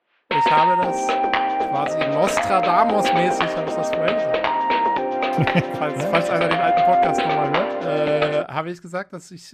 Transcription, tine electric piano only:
0.82 A#3 C4 D#4 G4 C5
2.88 A#3 C4 D#4 G4 C5
4.95 C4 D4 F4 G4 C5
7.02 C4 D4 F4 G4 A#4

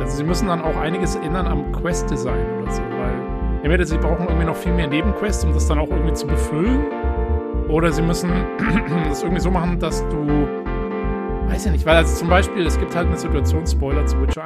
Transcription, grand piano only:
Already playing: A3 C4 F4 G4
0.28 A3 C4 F4 G4
0.65 A3 C4 F4 G4
0.90 A3 C4 F4 G4
1.91 A3 C4 F4 A4
2.28 A3 C4 F4 A4
2.66 A3 C4 F4 G4
2.91 A3 C4 F4 G4
3.91 A#3 D4 F4 A4
4.28 A#3 D4 F4 G4
4.66 A#3 D4 F4 A4
4.91 A#3 D4 F4 C5
5.91 A#3 D4 F4 A4
6.28 A#3 D4 F4 A4
6.66 A#3 D4 F4 A4
6.91 A#3 D4 F4 A4
7.91 A3 C4 F4 G4
8.28 A3 C4 F4 G4
8.66 A3 C4 F4 A4
8.91 A3 C4 F4 G4
9.90 A3 C4 F4 A4
10.28 A3 C4 F4 G4
10.66 A3 C4 F4 G4
10.91 A3 C4 F4 G4
11.91 A#3 C4 E4 G4
12.28 A#3 C4 E4 G4
12.65 A#3 C4 E4 G4
12.90 A#3 C4 E4 G4
13.91 A#3 C4 E4 G4
14.28 A#3 C4 E4 A4

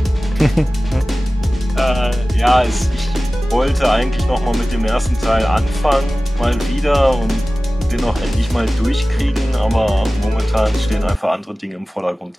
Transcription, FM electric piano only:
Already playing: F#3 E4 G#4 A4
0.03 F#3 E4 G#4
0.08 A4
0.89 F#3 E4 G#4
0.94 A4
1.41 F#3 E4 G#4
1.46 A4
2.46 F#3 E4 G#4 A4
2.63 F#3 E4 G#4 A4
2.79 E3 D4 F#4 G#4
2.84 C#5
3.65 E3 D4 F#4 G#4
3.70 C#5
4.17 E3 D4 F#4 G#4
4.22 C#5
5.22 E3 D4 F#4 G#4 C#5
5.39 E3 D4 F#4 G#4 D5
5.55 E3 D4 F#4 G#4
5.60 C#5
6.41 E3 D4 F#4 G#4
6.46 C#5
6.93 E3 D4 F#4 G#4
6.98 C#5
7.79 E3 D4 F#4 G#4
7.84 C#5
8.30 A3 G#4 B4
8.35 C#5
9.17 A3 G#4 B4
9.22 C#5
9.68 A3 G#4 B4
9.73 C#5
10.73 A3 G#4 B4 C#5
10.90 A3 G#4 B4 E5
11.06 A3 G#4 B4
11.11 C#5

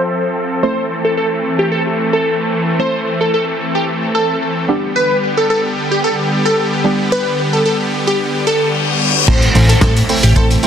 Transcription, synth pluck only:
0.63 A3 C4 E4 A4
2.79 A3 C4 E4 A4
4.68 G3 B3 D4 G4
6.84 G3 B3 D4 G4
9.28 A3 C4 E4 A4 C5
9.55 A3 C4 E4 A4 C5
9.82 A3 C4 E4 A4 C5
10.09 A3 C4 E4 A4 C5
10.36 A3 C4 E4 A4 C5
10.63 A3 C4 E4 A4 C5

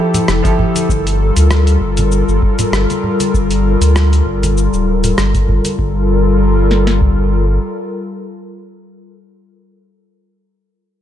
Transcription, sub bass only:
0.28 F1
0.89 G1
1.37 D2
1.81 G1
2.28 G1
2.72 G1
3.34 G1
3.81 D2
4.26 G1
4.73 D1
5.18 G1
5.79 G1

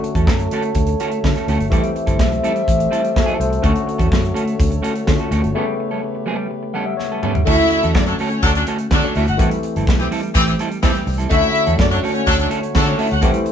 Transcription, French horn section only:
Already playing: A3 F#4 A4 C#5
1.74 G4 C5 E5
3.65 F#4 A4 C#5
5.56 G4 B4
11.32 D3 A3 F#4 C#5
13.23 E4 G4 C5

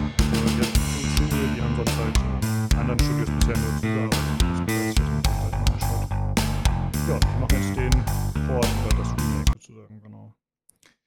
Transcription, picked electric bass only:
0.19 D2
0.75 D2
1.04 D2
1.32 D2
1.60 D2
1.87 D2
2.15 C2
2.42 A2
2.71 D2
2.99 D3
3.27 D2
3.55 D2
3.83 A2
4.12 D2
4.40 F2
4.68 A2
4.97 D2
5.25 G1
5.53 G1
5.82 G1
6.11 G1
6.38 G1
6.65 F1
6.94 D2
7.22 G1
7.50 G2
7.77 G1
8.07 G1
8.36 D2
8.63 G1
8.91 A#1
9.18 D2
9.47 C2

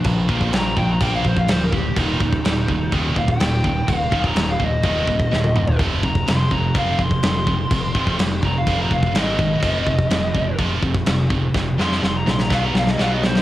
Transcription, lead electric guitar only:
0.55 A#5
0.78 G5
0.91 A#5
1.02 G5
1.15 F5
1.27 C5
1.39 F5
1.51 C5
1.63 A#4
1.74 G4
1.98 D#4
3.18 F5
3.30 G5
3.97 F5
4.26 A#5
4.50 F5
4.64 D#5
4.86 D#5
6.05 A#5
6.29 C6
6.53 A#5
6.77 F5
7.02 C6
7.26 C6
8.46 A#5
8.58 F5
8.81 A#5
8.93 F5
9.18 D#5
11.81 C6
12.05 C6
12.17 A#5
12.30 C6
12.41 A#5
12.53 F5
12.65 A#5
12.77 F5
12.91 D#5
13.01 F5
13.13 D#5
13.25 C5

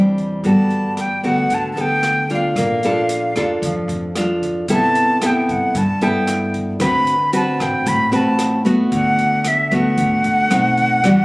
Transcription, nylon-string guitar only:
Already playing: E3 G3 C4 D4
0.44 G3 B3 F#4 A4
1.24 B3 F#4 A4
1.51 D3
1.77 B3 A4
2.30 D4 F4 A4
2.57 A#3
2.84 D4 F4 A4
3.37 D4 F4 A4
3.64 F3
4.17 D4 F4 A4
4.69 C3 B3 E4 A4
5.22 B3 E4 A4
5.75 G2
6.02 B3 E4 A4
6.80 D3 C4 F#4 B4
7.33 C4 F#4 B4
7.86 A2
8.12 C4 F#4 B4
8.65 A3 B3 F#4
8.92 D3
9.71 A3 B3 F#4
9.98 D3
10.50 A3 C4 D#4
11.04 E3 G3 D4 F#4

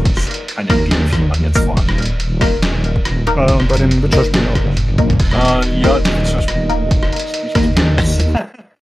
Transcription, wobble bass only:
Already playing: D#1
0.70 D#2
1.55 D#1
1.77 D#1
3.05 D#1
3.70 F#1
4.98 A#1
5.20 D#1
6.48 D#1
7.55 D#2

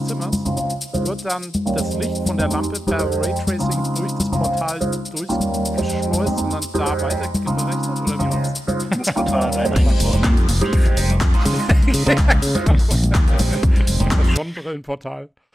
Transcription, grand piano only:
Already playing: C#3 G#3 C4 D#4 F4
0.45 C#3 G#3 C4 D#4 F4
0.56 C#3 G#3 C4 D#4 F4
0.93 C#3 G#3 C4 D#4 F4
1.66 D#2 G3 A#3 C#4 F4
1.77 F2 G#3 C4 D#4 G4
2.38 F2 G#3 C4 D#4 G4
2.50 F2 G#3 C4 D#4 G4
2.87 F2 G#3 C4 D#4 G4
2.98 F2 G#3 C4 D#4 G4
3.22 F2 G#3 C4 D#4 G4
3.59 C#3 G#3 C4 D#4 F4
4.32 C#3 G#3 C4 D#4 F4
4.43 C#3 G#3 C4 D#4 F4
4.80 C#3 G#3 C4 D#4 F4
5.29 D#2 G3 A#3 C#4 F4
5.77 F2 G#3 C4 D#4 G4
6.25 F2 G#3 C4 D#4 G4
6.37 F2 G#3 C4 D#4 G4
6.74 F2 G#3 C4 D#4 G4
6.85 F2 G#3 C4 D#4 G4
7.09 F2 G#3 C4 D#4 G4
7.46 C#3 G#3 C4 D#4 F4
8.19 C#3 G#3 C4 D#4 F4
8.30 C#3 G#3 C4 D#4 F4
8.67 C#3 G#3 C4 D#4 F4
9.16 D#2 G3 A#3 C#4 F4
9.64 F2 G#3 C4 D#4 G4
9.76 C4 D#4 G4
10.13 G#3 C4 D#4 G4
10.24 G#3 C4
10.61 G#3 C4 D#4 G4
10.72 G#3 C4 D#4 G4
10.97 G#3 C4 D#4 G4
11.33 G#3 C4 D#4 F4
12.06 G#3 C4 D#4 F4
12.17 G#3 D#4
12.54 G#3 C4 D#4 F4
13.27 A#3 C#4 F4 G4
13.38 G#3 C4 D#4 G4
14.00 G#3 C4 D#4 G4
14.11 G#3 C4 D#4 G4

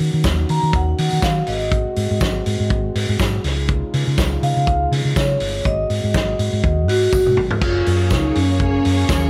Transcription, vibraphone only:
0.50 A#5
0.76 F#5
1.23 F5
1.48 D#5
4.43 F5
5.17 C#5
5.66 D#5
6.88 F#4
7.63 F4
8.12 D#4
8.35 C#4

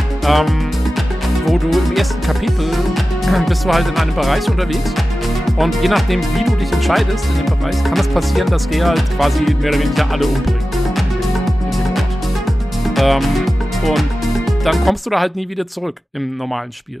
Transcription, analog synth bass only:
0.22 C#2
0.72 B1
1.22 B1
1.72 B1
2.22 B1
2.72 F#1
3.22 F#1
3.72 F#1
4.23 F#1
4.72 D#1
5.22 D#1
5.72 D#1
6.22 D#1
6.72 C#2
7.22 C#2
7.72 C#2
8.23 C#2
8.72 B1
9.22 B1
9.72 F#1
10.22 F#1
10.72 F#1
11.22 F#1
11.73 F#1
12.22 F#1
12.72 D#1
13.22 D#1
13.72 D#1
14.22 D#1
14.72 C#2

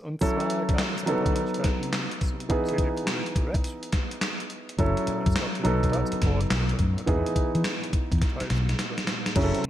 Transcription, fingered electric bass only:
4.79 F#1
5.08 muted fingered electric bass stroke
5.26 F#2
5.65 B1
6.13 muted fingered electric bass stroke
6.22 F#1
6.51 B1
6.79 F#2
7.08 E2
7.36 muted fingered electric bass stroke
7.55 E3
7.93 muted fingered electric bass stroke
8.12 E2
8.41 muted fingered electric bass stroke
8.51 B1
9.36 F#1

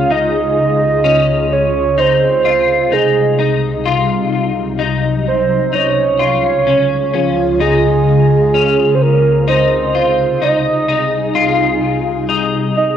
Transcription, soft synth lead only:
Already playing: F5
0.12 D#5
1.53 C#5
1.99 C5
2.93 G#4
5.28 C5
5.75 C#5
7.15 F4
7.61 G#4
8.95 C5
9.02 A#4
9.49 C5
10.43 D#5
12.77 D#5

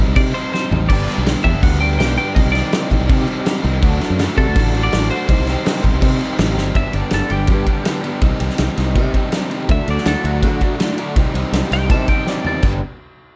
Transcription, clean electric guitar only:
0.16 D5
0.34 C5
0.54 C5
0.89 D5
1.44 E5
1.63 F#5
1.80 G5
1.99 G5
2.18 G5
2.35 D#5
2.52 D5
4.38 A4
4.84 D5
5.11 C5
6.76 E5
6.94 D5
7.14 A4
7.31 G4
9.71 E5
9.91 D5
10.08 A4
10.27 F#4
11.73 G5
11.91 A5
12.09 G5
12.29 D5
12.47 D5

